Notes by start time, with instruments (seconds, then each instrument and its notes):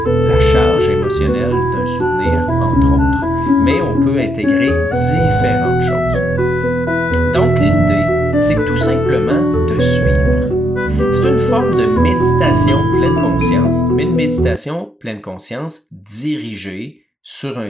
0.05 double bass E1, felt piano B3, clarinet A4
0.29 double bass C#2, felt piano B4
0.54 felt piano B3
0.78 double bass E1, felt piano F#4
1.03 clarinet G4
1.15 double bass D2
1.27 felt piano B3, clarinet F#4
1.39 double bass E1
1.51 clarinet E4, felt piano F#4
1.76 felt piano B3
2.00 clarinet D4, felt piano F#4
2.24 double bass E2, felt piano B3
2.48 double bass E1, felt piano E4, clarinet E4
2.73 double bass C#2, felt piano C#4
2.98 clarinet D4
3.22 double bass E1, felt piano E4, clarinet E4
3.46 felt piano C#4
3.58 double bass E2
3.70 felt piano G#4
3.82 double bass E1
3.95 felt piano C#4
4.19 felt piano E4
4.43 felt piano C#4, clarinet C#5
4.67 double bass E2, felt piano G#4
4.92 double bass E1, ambient pad E3 B3 F#4, felt piano B3, clarinet F#5
5.16 double bass G#1, felt piano B4
5.40 felt piano B3
5.65 double bass E1, felt piano F#4
5.88 clarinet E5
6.02 double bass B1
6.13 felt piano B3, clarinet C#5
6.26 double bass E1
6.38 felt piano F#4, clarinet B4
6.63 felt piano B3
6.86 felt piano E4, clarinet B4
7.11 double bass E2, felt piano B3
7.35 double bass E1, ambient pad D4 F#4, felt piano F#4, clarinet E5
7.59 double bass F#1, felt piano D4
8.08 double bass E1, felt piano F#4
8.33 felt piano D4, clarinet D5
8.45 double bass A1
8.56 felt piano A4, clarinet B4
8.68 double bass E1
8.81 felt piano E4, clarinet A4
9.05 felt piano F#4
9.29 felt piano D4, clarinet F#4
9.53 double bass E2, felt piano A4
9.77 double bass E1, ambient pad G3 B3, felt piano B3, clarinet C#5
10.01 double bass C#2, felt piano B4
10.26 felt piano B3
10.50 double bass E1, felt piano F#4
10.75 clarinet B4
10.86 double bass D2
10.98 felt piano B3, clarinet G4
11.11 double bass E1
11.23 felt piano F#4, clarinet A4
11.47 felt piano B3
11.60 clarinet G4
11.72 felt piano F#4, clarinet F#4
11.96 double bass E2, felt piano B3, clarinet E4
12.20 double bass E1, ambient pad E3 A4, felt piano F#4
12.44 double bass G#1, vibraphone D4, felt piano E4
12.68 vibraphone E4
12.92 double bass E1, felt piano F#4
13.06 vibraphone D4
13.16 vibraphone C#4, felt piano E4
13.29 double bass B1
13.40 vibraphone B3, felt piano A4
13.53 double bass E1
13.65 felt piano E4
13.90 felt piano F#4
14.14 felt piano B3
14.38 double bass E2, felt piano F#4